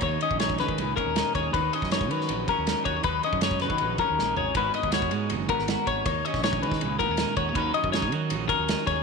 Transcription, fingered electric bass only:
X:1
M:4/4
L:1/16
Q:1/4=160
K:B
V:1 name="Fingered electric bass" clef=bass
D,,2 z A,,,3 D,2 C,,2 z D,,2 z D,,2 | D,,2 z F,,3 D,2 A,,,2 z D,,2 z D,,2 | D,,2 z F,,3 D,2 A,,,2 z D,, A,,,2 G,,,2 | G,,,2 z D,,3 G,,2 F,,,2 z G,,,2 z G,,,2 |
D,,2 z A,,,3 D,2 C,,2 z D,,2 z D,,2 | D,,2 z F,,3 D,2 A,,,2 z D,,2 z D,,2 |]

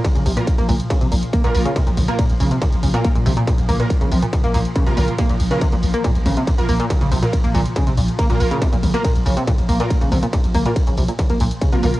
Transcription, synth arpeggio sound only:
X:1
M:4/4
L:1/16
Q:1/4=140
K:Bbm
V:1 name="Synth arpeggio sound" clef=bass
z D, C, B,, z B, B,, z D, C, B,, z B, B,, z D, | C, B,, z B, B,, z D, C, B,, z D, B,, B, B,, C, B,, | B,, z B, B,, z D, C, B,, z B, B,, z D, C, B,, z | B, B,, z D, C, B,, z B, B,, z D, C, B,, z B, B,, |
z D, C, B,, z B, B,, z D, C, B,, z B, B,, z D, | C, B,, z B, B,, z D, C, B,, z B, B,, z D, C, B,, | B,, z B, B,, z D, C, B,, z B, B,, z D, C, B,, z |]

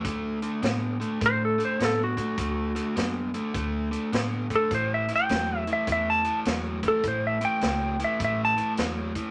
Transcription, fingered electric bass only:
X:1
M:4/4
L:1/8
Q:"Swing" 1/4=103
K:D
V:1 name="Fingered electric bass" clef=bass
D,,2 A,,2 A,,2 A,,2 | D,,2 F,,2 D,,2 A,,2 | A,,,2 E,,2 E,,2 E,,2 | A,,,2 C,,2 A,,,2 E,,2 |]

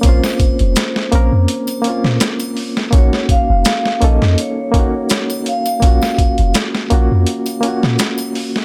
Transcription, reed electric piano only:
X:1
M:4/4
L:1/8
Q:"Swing 16ths" 1/4=83
K:Gblyd
V:1 name="Reed electric piano"
[B,CDF]3 [B,CDB]2 [B,CDF]3 | [B,DEG]3 [B,DE=A]2 [B,DEG]3 | [B,DFG]3 [B,DFG]2 [B,DFG]3 |]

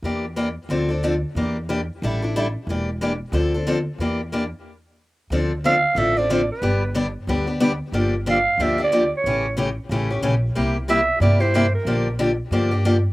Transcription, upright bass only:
X:1
M:4/4
L:1/8
Q:"Swing" 1/4=183
K:Dm
V:1 name="Upright bass" clef=bass
E,,4 D,,4 | E,,4 A,,,4 | E,,,4 D,,4 | E,,4 z4 |
D,,4 A,,,4 | G,,,4 D,,4 | G,,,4 D,,4 | A,,,4 A,,,2 B,,,2 |
C,,4 G,,4 | B,,,4 G,,4 |]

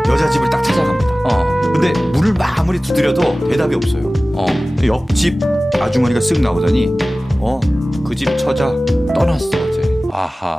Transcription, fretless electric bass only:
X:1
M:4/4
L:1/16
Q:"Swing 16ths" 1/4=95
K:C
V:1 name="Fretless electric bass" clef=bass
C,,4 A,,,4 G,,,4 B,,,4 | C,,4 B,,,4 A,,,4 E,,,4 | F,,,4 G,,,4 A,,,4 C,,4 | C,,4 D,,4 E,,3 z E,,,4 |]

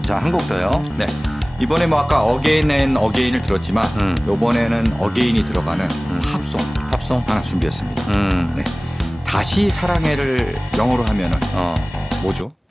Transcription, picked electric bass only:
X:1
M:4/4
L:1/8
Q:1/4=174
K:Em
V:1 name="Picked electric bass" clef=bass
D,, D,, D,, D,, D, D,, D,, D,, | E,,, E,,, E,,, E,,, E,,, G,,, E,,, E,,, | E,,, E,,, E,,, E,,, E,, E,,, E,,, E,,, | D,, D,, D,, D,, D,, F,, D,, D,, |
D,, D,, D,, D,, D, D,, D,, D,, | E,,, E,,, E,,, E,,, E,,, G,,, E,,, E,,, | E,,, E,,, E,,, E,,, E,, E,,, E,,, F,,, | [K:Flyd] G,,, G,,, G,,,2 G,,, G,,, G,,, G,,, |
G,,, G,,, G,,,2 G,,, G,,, G,,, F,,, |]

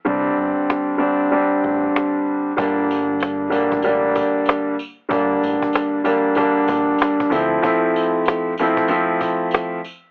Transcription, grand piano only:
X:1
M:4/4
L:1/8
Q:"Swing 16ths" 1/4=95
K:Gdor
V:1 name="Grand piano"
[D,G,CD]3 [D,G,CD] [D,G,CD]4 | [D,G,B,D]3 [D,G,B,D] [D,G,B,D]3 z | [D,G,B,D]3 [D,G,B,D] [D,G,B,D]3 [F,A,CE] | [F,A,CE]3 [F,A,CE] [F,A,CE]3 z |]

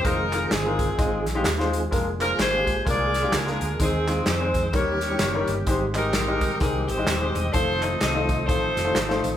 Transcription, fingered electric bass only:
X:1
M:4/4
L:1/8
Q:"Swing" 1/4=128
K:Ab
V:1 name="Fingered electric bass" clef=bass
F,,,2 G,,,2 A,,, B,,, E,,2 | F,,,2 A,,,2 C,,2 D,, =D,, | E,,2 F,,2 E,,2 _G,,, =G,,, | A,,,2 B,,,2 C,, A,,, E,,, _F,,, |
F,,,2 C,,2 =A,,, F,,, _A,,, =A,,, |]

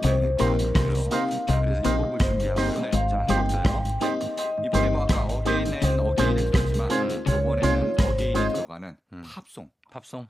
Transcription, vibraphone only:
X:1
M:4/4
L:1/8
Q:"Swing 16ths" 1/4=83
K:Ab
V:1 name="Vibraphone"
c B2 f e2 c e | f g2 e e4 | c B2 c d2 c e |]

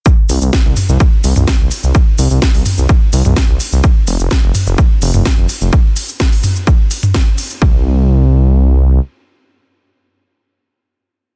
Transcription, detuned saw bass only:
X:1
M:4/4
L:1/16
Q:1/4=127
K:Fmix
V:1 name="Detuned saw bass" clef=bass
z2 C,, C,, z C,, z C,, z2 C,, C,, z C,, z C,, | z2 C,, C,, z C,, z C,, z2 C,, C,, z C,, z C,, | z2 F,,, F,,, z F,,, z F,,, z2 F,,, F,,, z F,,, z F,,, | z16 |
C,,12 z4 | z16 |]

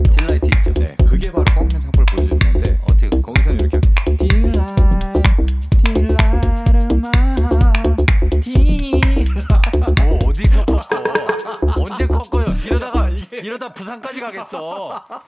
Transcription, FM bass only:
X:1
M:4/4
L:1/16
Q:"Swing 16ths" 1/4=127
K:Cmix
V:1 name="FM bass" clef=bass
z2 D,, D,, z D,, D,, z D,, D,,, z D,, z C,,2 D,, | z2 D,, D,, z D,, D,, z3 C,, z2 D,, D,, D,, | z2 D,, D,, z D,, D,, z D,, D,,, z D,, z C,,2 D,, | z2 D,, D,, z D,, D,, z3 C,, z3 D,, D,, |
z2 D,, D,, z D,, D,, z D,, D,,, z D,, z C,,2 D,, | z2 D,, D,, z D,, D,, z3 C,, z4 z | z2 D,, D,, z D,, D,, z D,, D,,, z D,, z C,,2 D,, |]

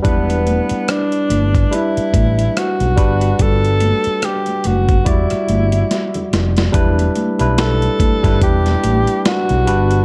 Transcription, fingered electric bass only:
X:1
M:4/4
L:1/16
Q:"Swing 16ths" 1/4=72
K:Em
V:1 name="Fingered electric bass" clef=bass
E,,,3 z3 G,,,2 z2 A,,,2 z B,,, G,,,2 | G,,,3 z3 F,,,2 E,,, z G,,,2 z2 =F,,,2 | E,,,2 z B,,,3 z G,,, E,,,2 A,,, z2 B,,, G,,,2 |]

